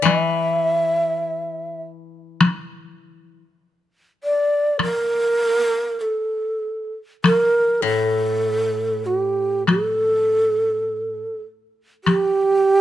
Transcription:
0, 0, Header, 1, 4, 480
1, 0, Start_track
1, 0, Tempo, 1185771
1, 23, Time_signature, 2, 2, 24, 8
1, 1943, Tempo, 1221996
1, 3383, Tempo, 1195219
1, 5126, End_track
2, 0, Start_track
2, 0, Title_t, "Shakuhachi"
2, 0, Program_c, 0, 77
2, 24, Note_on_c, 0, 76, 87
2, 740, Note_off_c, 0, 76, 0
2, 1715, Note_on_c, 0, 74, 89
2, 1933, Note_off_c, 0, 74, 0
2, 1951, Note_on_c, 0, 70, 99
2, 2418, Note_on_c, 0, 69, 68
2, 2424, Note_off_c, 0, 70, 0
2, 2780, Note_off_c, 0, 69, 0
2, 2904, Note_on_c, 0, 70, 89
2, 3130, Note_off_c, 0, 70, 0
2, 3140, Note_on_c, 0, 69, 81
2, 3621, Note_on_c, 0, 66, 66
2, 3627, Note_off_c, 0, 69, 0
2, 3669, Note_off_c, 0, 66, 0
2, 3669, Note_on_c, 0, 67, 66
2, 3865, Note_off_c, 0, 67, 0
2, 3872, Note_on_c, 0, 69, 84
2, 4571, Note_off_c, 0, 69, 0
2, 4820, Note_on_c, 0, 67, 105
2, 5126, Note_off_c, 0, 67, 0
2, 5126, End_track
3, 0, Start_track
3, 0, Title_t, "Koto"
3, 0, Program_c, 1, 107
3, 9, Note_on_c, 1, 52, 46
3, 1378, Note_off_c, 1, 52, 0
3, 3130, Note_on_c, 1, 45, 45
3, 4482, Note_off_c, 1, 45, 0
3, 5126, End_track
4, 0, Start_track
4, 0, Title_t, "Taiko and cinematic ensemble drums"
4, 22, Note_on_c, 9, 37, 48
4, 22, Note_on_c, 9, 48, 52
4, 62, Note_off_c, 9, 37, 0
4, 62, Note_off_c, 9, 48, 0
4, 974, Note_on_c, 9, 37, 58
4, 974, Note_on_c, 9, 48, 60
4, 1014, Note_off_c, 9, 37, 0
4, 1014, Note_off_c, 9, 48, 0
4, 1941, Note_on_c, 9, 37, 50
4, 1941, Note_on_c, 9, 48, 49
4, 1980, Note_off_c, 9, 37, 0
4, 1980, Note_off_c, 9, 48, 0
4, 2902, Note_on_c, 9, 37, 57
4, 2902, Note_on_c, 9, 48, 53
4, 2941, Note_off_c, 9, 37, 0
4, 2941, Note_off_c, 9, 48, 0
4, 3870, Note_on_c, 9, 37, 47
4, 3870, Note_on_c, 9, 48, 48
4, 3910, Note_off_c, 9, 37, 0
4, 3910, Note_off_c, 9, 48, 0
4, 4829, Note_on_c, 9, 37, 45
4, 4829, Note_on_c, 9, 48, 47
4, 4869, Note_off_c, 9, 37, 0
4, 4869, Note_off_c, 9, 48, 0
4, 5126, End_track
0, 0, End_of_file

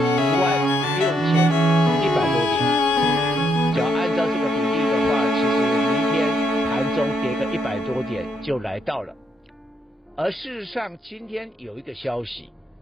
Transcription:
0, 0, Header, 1, 5, 480
1, 0, Start_track
1, 0, Key_signature, 3, "major"
1, 0, Tempo, 667408
1, 1092, Time_signature, 3, 2, 24, 8
1, 1092, Tempo, 731707
1, 2052, Tempo, 815217
1, 6619, End_track
2, 0, Start_track
2, 0, Title_t, "Violin"
2, 0, Program_c, 0, 40
2, 14, Note_on_c, 0, 78, 79
2, 126, Note_on_c, 0, 76, 85
2, 136, Note_off_c, 0, 78, 0
2, 244, Note_on_c, 0, 78, 81
2, 255, Note_off_c, 0, 76, 0
2, 475, Note_off_c, 0, 78, 0
2, 480, Note_on_c, 0, 80, 73
2, 599, Note_on_c, 0, 81, 83
2, 609, Note_off_c, 0, 80, 0
2, 718, Note_off_c, 0, 81, 0
2, 723, Note_on_c, 0, 76, 78
2, 780, Note_off_c, 0, 76, 0
2, 967, Note_on_c, 0, 78, 81
2, 1085, Note_off_c, 0, 78, 0
2, 1089, Note_on_c, 0, 76, 66
2, 1550, Note_off_c, 0, 76, 0
2, 1555, Note_on_c, 0, 80, 74
2, 2499, Note_off_c, 0, 80, 0
2, 2519, Note_on_c, 0, 76, 56
2, 5216, Note_off_c, 0, 76, 0
2, 6619, End_track
3, 0, Start_track
3, 0, Title_t, "Violin"
3, 0, Program_c, 1, 40
3, 0, Note_on_c, 1, 69, 74
3, 127, Note_on_c, 1, 68, 65
3, 137, Note_off_c, 1, 69, 0
3, 600, Note_on_c, 1, 66, 71
3, 610, Note_off_c, 1, 68, 0
3, 1085, Note_off_c, 1, 66, 0
3, 1089, Note_on_c, 1, 68, 80
3, 2495, Note_off_c, 1, 68, 0
3, 2517, Note_on_c, 1, 69, 65
3, 5214, Note_off_c, 1, 69, 0
3, 6619, End_track
4, 0, Start_track
4, 0, Title_t, "Viola"
4, 0, Program_c, 2, 41
4, 0, Note_on_c, 2, 61, 73
4, 580, Note_off_c, 2, 61, 0
4, 598, Note_on_c, 2, 62, 72
4, 1091, Note_on_c, 2, 61, 78
4, 1101, Note_off_c, 2, 62, 0
4, 1319, Note_on_c, 2, 59, 68
4, 1329, Note_off_c, 2, 61, 0
4, 1432, Note_off_c, 2, 59, 0
4, 1436, Note_on_c, 2, 66, 77
4, 1558, Note_on_c, 2, 64, 69
4, 1568, Note_off_c, 2, 66, 0
4, 1797, Note_off_c, 2, 64, 0
4, 1801, Note_on_c, 2, 62, 72
4, 1924, Note_on_c, 2, 61, 66
4, 1934, Note_off_c, 2, 62, 0
4, 2045, Note_on_c, 2, 59, 70
4, 2054, Note_off_c, 2, 61, 0
4, 2162, Note_on_c, 2, 62, 61
4, 2171, Note_off_c, 2, 59, 0
4, 2272, Note_off_c, 2, 62, 0
4, 2276, Note_on_c, 2, 61, 64
4, 2323, Note_off_c, 2, 61, 0
4, 2395, Note_on_c, 2, 59, 62
4, 2515, Note_off_c, 2, 59, 0
4, 2517, Note_on_c, 2, 61, 77
4, 5214, Note_off_c, 2, 61, 0
4, 6619, End_track
5, 0, Start_track
5, 0, Title_t, "Cello"
5, 0, Program_c, 3, 42
5, 0, Note_on_c, 3, 47, 66
5, 131, Note_on_c, 3, 49, 76
5, 142, Note_off_c, 3, 47, 0
5, 604, Note_on_c, 3, 50, 68
5, 614, Note_off_c, 3, 49, 0
5, 841, Note_off_c, 3, 50, 0
5, 845, Note_on_c, 3, 52, 77
5, 1088, Note_off_c, 3, 52, 0
5, 1091, Note_on_c, 3, 52, 80
5, 1322, Note_on_c, 3, 50, 67
5, 1332, Note_off_c, 3, 52, 0
5, 1556, Note_off_c, 3, 50, 0
5, 1560, Note_on_c, 3, 49, 61
5, 1612, Note_off_c, 3, 49, 0
5, 1800, Note_on_c, 3, 47, 66
5, 1853, Note_off_c, 3, 47, 0
5, 2048, Note_on_c, 3, 50, 69
5, 2279, Note_on_c, 3, 52, 66
5, 2288, Note_off_c, 3, 50, 0
5, 2512, Note_off_c, 3, 52, 0
5, 2515, Note_on_c, 3, 57, 69
5, 5212, Note_off_c, 3, 57, 0
5, 6619, End_track
0, 0, End_of_file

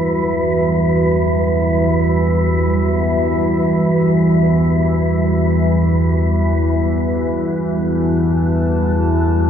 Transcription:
0, 0, Header, 1, 4, 480
1, 0, Start_track
1, 0, Key_signature, 1, "minor"
1, 0, Tempo, 500000
1, 9119, End_track
2, 0, Start_track
2, 0, Title_t, "Analog synth pad"
2, 0, Program_c, 0, 89
2, 0, Note_on_c, 0, 55, 76
2, 0, Note_on_c, 0, 66, 77
2, 0, Note_on_c, 0, 76, 77
2, 7472, Note_on_c, 0, 81, 81
2, 7491, Note_off_c, 0, 76, 0
2, 9119, Note_off_c, 0, 55, 0
2, 9119, Note_off_c, 0, 66, 0
2, 9119, Note_off_c, 0, 81, 0
2, 9119, End_track
3, 0, Start_track
3, 0, Title_t, "Synth texture"
3, 0, Program_c, 1, 99
3, 0, Note_on_c, 1, 71, 74
3, 6443, Note_on_c, 1, 66, 73
3, 6452, Note_off_c, 1, 71, 0
3, 9119, Note_off_c, 1, 66, 0
3, 9119, End_track
4, 0, Start_track
4, 0, Title_t, "Synth drone"
4, 0, Program_c, 2, 95
4, 0, Note_on_c, 2, 40, 66
4, 0, Note_on_c, 2, 52, 61
4, 9119, Note_off_c, 2, 40, 0
4, 9119, Note_off_c, 2, 52, 0
4, 9119, End_track
0, 0, End_of_file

